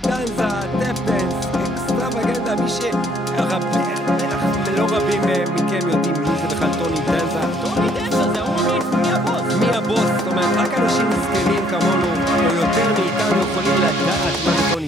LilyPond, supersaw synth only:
\new Staff \with { instrumentName = "Supersaw synth" } { \time 4/4 \key f \minor \tempo 4 = 130 r1 | r1 | r1 | r1 |
<aes c' f' c'' f''>8 r16 <aes c' f' c'' f''>8 r16 <aes c' f' c'' f''>8 <aes c' f' c'' g''>8 <aes c' f' c'' ees''>8. <aes c' f' c'' f''>8 r16 | <aes c' f' c'' f''>8 r16 <aes c' f' c'' f''>8 r16 <aes c' f' c'' f''>8 <aes c' f' c'' g''>8 <aes c' f' c'' ees''>8. <aes c' f' c'' f''>8 r16 | <aes des' f' des'' f''>8 r16 <aes des' f' des'' f''>8 r16 <aes des' f' des'' f''>8 <aes des' f' des'' aes''>8 <aes des' f' des'' ees''>8. <aes des' f' des'' f''>8 r16 | <aes des' f' des'' f''>8 r16 <aes des' f' des'' f''>8 r16 <aes des' f' des'' f''>8 <aes des' f' des'' aes''>8 r8. <aes des' f' des'' bes''>16 <aes des' f' des'' aes''>8 | }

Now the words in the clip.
Danza Tap Dance, אקסטרווגנדה, מי ש... רבי, בטח לא רבים אה, מכם יודעים מי זה בכלל טוני דנזה. טוני דנזה, זה ההוא ממי- מי הבוס? מי הבוס? זאת אומרת, רק אנשים זקנים כמונו, או יותר מאיתנו, יכולים לדעת מה זה טוני